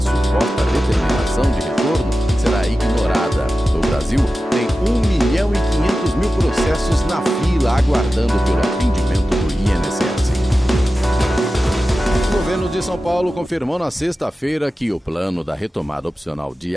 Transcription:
Already playing: sub bass B1, tine electric piano G3 D4 E4 F#4 B4 C#5
0.05 tine electric piano G3 D4 E4 F#4 B4, closed hi-hat, open hi-hat
0.15 tambourine
0.24 closed hi-hat, tambourine
0.30 tine electric piano G3 D4 E4 F#4 B4
0.41 snare, closed hi-hat
0.50 snare, tambourine
0.58 sub bass B1, kick, snare, closed hi-hat, tambourine
0.67 snare, closed hi-hat
0.75 sub bass B1, snare, closed hi-hat
0.84 tambourine
0.92 sub bass G1, kick, snare, closed hi-hat, tambourine
0.99 tine electric piano G3 D4 E4 F#4 B4
1.09 snare, closed hi-hat
1.18 kick, snare, closed hi-hat, tambourine
1.27 sub bass E1, closed hi-hat, tambourine
1.43 sub bass D1, tine electric piano A3 D4 E4 F#4 C#5, kick, closed hi-hat, ride
1.53 closed hi-hat, tambourine
1.60 closed hi-hat, ride, tambourine
1.68 tine electric piano A3 D4 E4 F#4
1.72 tine electric piano D5
1.78 snare, closed hi-hat, ride
1.87 snare, tambourine
1.95 sub bass A1, kick, snare, closed hi-hat, ride, tambourine
2.12 closed hi-hat, ride
2.21 tambourine
2.28 kick, snare, closed hi-hat, open hi-hat, ride, tambourine
2.46 snare, closed hi-hat, ride
2.55 tambourine
2.63 closed hi-hat, ride, tambourine
2.80 tine electric piano A3 D4 E4 F#4 C#5, closed hi-hat, ride
2.89 tambourine
2.97 closed hi-hat, ride, tambourine
3.05 tine electric piano A3 D4 E4 F#4 C#5
3.15 snare, closed hi-hat, ride
3.24 snare, tambourine
3.32 sub bass A1, kick, closed hi-hat, ride, tambourine
3.49 sub bass A1, closed hi-hat, ride
3.58 tambourine
3.66 sub bass D1, kick, closed hi-hat, ride, tambourine
3.83 snare, closed hi-hat, ride
3.92 kick, tambourine
4.01 closed hi-hat, ride, tambourine
4.10 closed hi-hat
4.17 sub bass D1, tine electric piano A3 D4 E4 F#4 C#5, kick, closed hi-hat, ride
4.27 closed hi-hat, tambourine
4.35 closed hi-hat, ride, tambourine
4.42 tine electric piano A3 D4 E4 F#4 D5
4.52 snare, closed hi-hat, ride
4.61 snare, tambourine
4.69 sub bass A1, kick, snare, closed hi-hat, ride, tambourine
4.86 closed hi-hat, ride
4.95 tambourine
5.03 kick, snare, closed hi-hat, open hi-hat, ride, tambourine
5.20 snare, closed hi-hat, ride
5.29 tambourine
5.38 closed hi-hat, ride, tambourine
5.54 tine electric piano A3 D4 E4 F#4 C#5, closed hi-hat, ride
5.64 tambourine
5.72 closed hi-hat, ride, tambourine
5.79 tine electric piano A3 D4 E4 F#4
5.83 tine electric piano C#5
5.89 snare, closed hi-hat, ride
5.98 snare, tambourine
6.06 sub bass A1, kick, closed hi-hat, ride, tambourine
6.23 sub bass A1, closed hi-hat, ride
6.32 tambourine
6.41 kick, snare, closed hi-hat, ride, tambourine
6.47 tine electric piano A3 D4 E4 F#4 C#5
6.57 sub bass D1, snare, closed hi-hat, ride
6.66 kick, tambourine
6.75 closed hi-hat, ride, tambourine
6.84 closed hi-hat
6.91 sub bass E1, tine electric piano G3 D4 E4 F#4 B4, kick, closed hi-hat, ride
7.01 closed hi-hat, tambourine
7.09 closed hi-hat, ride, tambourine
7.16 tine electric piano G3 D4 E4 F#4 C#5
7.26 snare, closed hi-hat, ride
7.35 snare, tambourine
7.43 sub bass B1, kick, snare, closed hi-hat, ride, tambourine
7.60 closed hi-hat, ride
7.69 tambourine
7.78 kick, snare, closed hi-hat, open hi-hat, ride, tambourine
7.94 snare, closed hi-hat, ride
8.04 tambourine
8.12 closed hi-hat, ride, tambourine
8.28 tine electric piano G3 D4 E4 F#4 B4, closed hi-hat, ride
8.38 tambourine
8.46 closed hi-hat, ride, tambourine
8.53 tine electric piano G3 D4 E4 F#4 B4
8.63 snare, closed hi-hat, ride
8.72 snare, tambourine
8.80 sub bass B1, kick, closed hi-hat, ride, tambourine
8.98 sub bass B1, closed hi-hat, ride
9.07 tambourine
9.15 sub bass E1, kick, closed hi-hat, ride, tambourine
9.32 snare, closed hi-hat, ride
9.41 kick, tambourine
9.49 closed hi-hat, ride, tambourine
9.58 closed hi-hat
9.65 sub bass E1, tine electric piano G3 D4 E4 F#4 B4, kick, closed hi-hat, ride
9.75 closed hi-hat, tambourine
9.84 closed hi-hat, ride, tambourine
9.90 tine electric piano G3 D4 E4 F#4 C#5
10.01 snare, closed hi-hat, ride
10.09 snare, tambourine
10.18 sub bass B1, kick, snare, closed hi-hat, ride, tambourine
10.35 closed hi-hat, ride
10.44 tambourine
10.52 kick, snare, closed hi-hat, open hi-hat, ride, tambourine
10.69 snare, closed hi-hat, ride
10.78 tambourine
10.86 closed hi-hat, ride, tambourine
11.02 tine electric piano G3 D4 E4 F#4 B4, closed hi-hat, ride
11.12 tambourine
11.21 snare, closed hi-hat, ride, tambourine
11.27 tine electric piano G3 D4 E4 F#4 B4, snare
11.38 snare, closed hi-hat, ride
11.47 snare, tambourine
11.55 sub bass B1, kick, snare, closed hi-hat, ride, tambourine
11.64 snare, closed hi-hat
11.72 sub bass B1, snare, closed hi-hat, ride
11.81 tambourine
11.89 sub bass E1, kick, snare, closed hi-hat, ride, tambourine
11.96 tine electric piano G3 D4 E4 F#4 B4, snare
12.06 snare, closed hi-hat, ride
12.15 kick, snare, tambourine
12.23 closed hi-hat, ride, tambourine
12.32 snare, closed hi-hat
12.39 tine electric piano A3 D4 E4 F#4 C#5

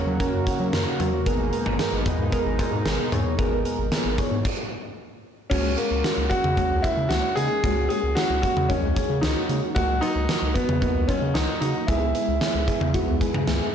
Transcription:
Already playing: analog synth pad C#3 F#3 A#3 F#4, synth keys C#4 F#4 A#4, grand piano F#5
0.07 analog synth bass F#3
0.20 synth keys C#4 F#4 A#4, kick, closed hi-hat
0.34 analog synth bass F#2
0.47 synth keys C#4 F#4 A#4, kick, closed hi-hat
0.60 analog synth bass F#3
0.73 analog synth bass F#2, synth keys C#4 F#4 A#4, snare, closed hi-hat
1.00 analog synth bass F#3, synth keys C#4 F#4 A#4, closed hi-hat, mid tom, cowbell
1.26 analog synth bass G#1, analog synth pad B2 G#3 D#4, synth keys B3 G#4 A#4, kick, closed hi-hat
1.39 analog synth bass G#1
1.53 synth keys B3 G#4 A#4, closed hi-hat
1.66 analog synth bass G#1, mid tom
1.79 synth keys B3 G#4 A#4, snare, closed hi-hat
1.93 analog synth bass G#1
2.06 synth keys B3 G#4 B4, kick, closed hi-hat, mid tom
2.19 analog synth bass G#2
2.32 synth keys B3 G#4 A#4, kick, closed hi-hat
2.46 analog synth bass G#1
2.59 synth keys B3 G#4 A#4, kick, closed hi-hat, cowbell
2.72 analog synth bass G#2
2.85 analog synth bass G#1, synth keys B3 G#4 A#4, snare, closed hi-hat
3.12 analog synth bass G#2, synth keys B3 G#4 C#5, closed hi-hat, mid tom, cowbell
3.38 analog synth bass G#1, synth keys B3 G#4 A#4, kick, closed hi-hat
3.52 analog synth bass G#1
3.65 synth keys B3 G#4 A#4, closed hi-hat
3.79 analog synth bass G#1
3.92 synth keys B3 G#4 A#4, snare, closed hi-hat
4.05 analog synth bass G#1
4.18 synth keys B3 G#4 C#5, kick, closed hi-hat
4.32 analog synth bass G#2
4.45 kick, crash
5.50 analog synth bass C#2, synth keys G#3 A#3 C#4 F#4, grand piano C#4, kick, crash
5.64 analog synth bass C#2
5.76 synth keys G#3 A#3 C#4 F#4, grand piano A#3, closed hi-hat
5.91 analog synth bass C#2
6.04 synth keys G#3 A#3 C#4 F#4, snare, closed hi-hat
6.17 analog synth bass C#2
6.30 synth keys G#3 A#3 C#4 F#4, grand piano F#4, kick, closed hi-hat
6.44 analog synth bass C#3, mid tom
6.57 synth keys G#3 A#3 C#4 F#4, kick, closed hi-hat, mid tom
6.71 analog synth bass C#2
6.82 synth keys G#3 A#3 C#4 E4, grand piano E4, kick, closed hi-hat
6.97 analog synth bass C#3
7.09 analog synth bass C#2, synth keys G#3 A#3 C#4 F#4, grand piano F#4, snare, closed hi-hat
7.35 analog synth bass C#3, synth keys G#3 A#3 C#4 D#4, grand piano G#4, closed hi-hat
7.64 analog synth bass C#2, synth keys G#3 A#3 C#4 F#4, kick, closed hi-hat
7.77 analog synth bass C#2
7.89 synth keys G#3 A#3 C#4 F#4, grand piano G#4, closed hi-hat
8.03 analog synth bass C#2
8.15 synth keys G#3 A#3 C#4 E4, grand piano F#4, snare, closed hi-hat
8.30 analog synth bass C#2
8.42 synth keys G#3 A#3 C#4 F#4, grand piano F#4, kick, closed hi-hat
8.57 analog synth bass C#3, mid tom
8.69 synth keys G#3 A#3 C#4 D#4, grand piano C#4, kick, closed hi-hat, mid tom
8.83 analog synth bass C#2
8.96 synth keys G#3 A#3 C#4 G#4, kick, closed hi-hat
9.10 analog synth bass C#3
9.21 analog synth bass C#2, synth keys G#3 A#3 C#4 F#4, grand piano D#4, snare, closed hi-hat
9.49 analog synth bass C#3, synth keys G#3 A#3 C#4 F#4, closed hi-hat
9.75 analog synth bass C#2, synth keys F#3 A#3 D#4 F#4, grand piano F#4, kick, closed hi-hat
9.89 analog synth bass C#2
10.01 synth keys F#3 A#3 D#4 F#4, grand piano D#4, closed hi-hat, cowbell
10.16 analog synth bass C#2
10.29 synth keys F#3 A#3 D#4 F#4, snare, closed hi-hat
10.42 analog synth bass C#2
10.54 synth keys F#3 A#3 D#4 F#4, grand piano B3, kick, closed hi-hat
10.69 analog synth bass C#3, mid tom
10.82 synth keys F#3 A#3 D#4 F#4, kick, closed hi-hat, mid tom
10.95 analog synth bass C#2
11.08 synth keys F#3 A#3 D#4 F#4, grand piano C#4, kick, closed hi-hat, cowbell
11.22 analog synth bass C#3
11.34 analog synth bass C#2, synth keys F#3 A#3 D#4 F#4, grand piano D#4, snare, closed hi-hat
11.61 analog synth bass C#3, synth keys F#3 A#3 D#4 F#4, grand piano D#4, closed hi-hat
11.87 analog synth bass C#2, synth keys G#3 B3 E4 G#4, grand piano E4, kick, closed hi-hat
12.01 analog synth bass C#2
12.15 synth keys G#3 B3 E4 G#4, closed hi-hat
12.28 analog synth bass C#2
12.41 synth keys G#3 B3 E4 G#4, snare, closed hi-hat
12.55 analog synth bass C#2
12.68 synth keys G#3 B3 E4 G#4, kick, closed hi-hat
12.81 analog synth bass C#3, mid tom
12.94 synth keys G#3 B3 E4 F#4, kick, closed hi-hat, mid tom
13.08 analog synth bass C#2
13.21 synth keys G#3 B3 E4 G#4, kick, closed hi-hat
13.34 analog synth bass C#3, mid tom
13.47 analog synth bass C#2, synth keys G#3 B3 E4 G#4, snare, closed hi-hat

